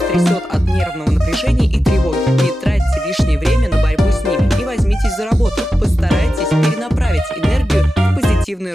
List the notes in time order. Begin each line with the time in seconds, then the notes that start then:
0.00 D#4 F4 G#4 C5 D5, closed hi-hat, tambourine
0.14 F3
0.26 F5, snare, clap, closed hi-hat, tambourine
0.53 F2, kick, closed hi-hat, tambourine
0.67 G#5
0.80 F5, closed hi-hat
1.07 F2, kick, closed hi-hat, tambourine
1.20 D#5
1.33 snare, clap, closed hi-hat, tambourine
1.47 A#1
1.59 D2, kick, closed hi-hat, tambourine
1.74 C#2
1.86 C2 C4 D#4 G4 C5 D#5, kick, closed hi-hat, tambourine
2.12 C4 D#4 G4 A#4 C5 D#5, closed hi-hat, tambourine
2.27 C3
2.38 C5, snare, clap, closed hi-hat, tambourine
2.66 C2, kick, closed hi-hat
2.80 F5
2.92 D#5, closed hi-hat
3.19 C2 D#5, kick, closed hi-hat, tambourine
3.45 A#1 C5, snare, clap, closed hi-hat, tambourine
3.72 G#1 D#5, closed hi-hat, tambourine
3.98 G1 D4 F4 G4 A#4 D5, kick, closed hi-hat, tambourine
4.25 D4 F4 G4 A#4 C5 D5, closed hi-hat, tambourine
4.39 G2, kick
4.51 D5, snare, clap, closed hi-hat, tambourine
4.78 G1, kick, closed hi-hat
4.92 G5
5.04 F5, closed hi-hat
5.31 G1, kick, closed hi-hat, tambourine
5.45 D5
5.57 snare, clap, closed hi-hat, tambourine
5.72 F1
5.84 F2, kick, closed hi-hat, tambourine
5.98 E2
6.10 D#2 D4 D#4 G4 A#4 C5 D5, kick, closed hi-hat, tambourine
6.37 D4 D#4 G4 A#4 D5, muted clean electric guitar stroke, closed hi-hat, tambourine
6.51 D#3 D4 G4 A#4
6.63 D5, muted clean electric guitar stroke, snare, clap, closed hi-hat, tambourine
6.78 muted clean electric guitar stroke
6.91 D#2, kick, closed hi-hat
7.04 F5, muted clean electric guitar stroke
7.17 D#5, closed hi-hat, tambourine
7.31 muted clean electric guitar stroke
7.43 D#2 D4 G4 A#4 D#5, kick, closed hi-hat, tambourine
7.57 muted clean electric guitar stroke
7.70 D2 D5, snare, clap, closed hi-hat, tambourine
7.84 muted clean electric guitar stroke
7.96 F#2 D4 G4 A#4 F5, closed hi-hat, tambourine
8.11 muted clean electric guitar stroke
8.23 F2 D#4 F4 G#4 C5 D#5, kick, closed hi-hat, tambourine